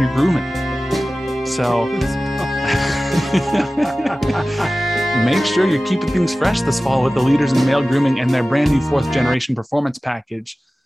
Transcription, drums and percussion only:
0.17 closed hi-hat
0.55 closed hi-hat
0.91 snare, closed hi-hat
1.28 closed hi-hat
1.64 closed hi-hat
2.01 kick, closed hi-hat
2.38 closed hi-hat
2.75 closed hi-hat
3.11 snare, closed hi-hat
3.49 closed hi-hat
3.85 closed hi-hat
4.22 kick, crash
4.60 closed hi-hat
4.97 closed hi-hat
5.33 snare, closed hi-hat
5.71 closed hi-hat
6.07 kick, closed hi-hat
6.45 kick, closed hi-hat
6.81 closed hi-hat
7.19 closed hi-hat
7.54 snare, closed hi-hat
7.92 closed hi-hat
8.29 closed hi-hat
8.66 kick, closed hi-hat
9.02 closed hi-hat

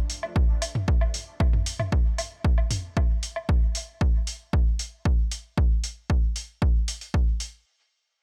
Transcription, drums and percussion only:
0.10 open hi-hat
0.23 low woodblock
0.36 kick
0.62 open hi-hat, low woodblock
0.75 mid tom
0.88 kick
1.01 low woodblock
1.14 open hi-hat
1.40 kick, low woodblock
1.53 mid tom
1.66 open hi-hat
1.80 mid tom, low woodblock
1.92 kick
2.18 open hi-hat, low woodblock
2.44 kick
2.58 low woodblock
2.71 mid tom, open hi-hat
2.97 kick, low woodblock
3.23 open hi-hat
3.36 low woodblock
3.49 kick
3.75 open hi-hat
4.01 kick
4.27 open hi-hat
4.53 kick
4.79 open hi-hat
5.05 kick
5.31 open hi-hat
5.58 kick
5.84 open hi-hat
6.10 kick
6.36 open hi-hat
6.62 kick
6.88 open hi-hat
7.01 open hi-hat
7.14 kick
7.40 open hi-hat

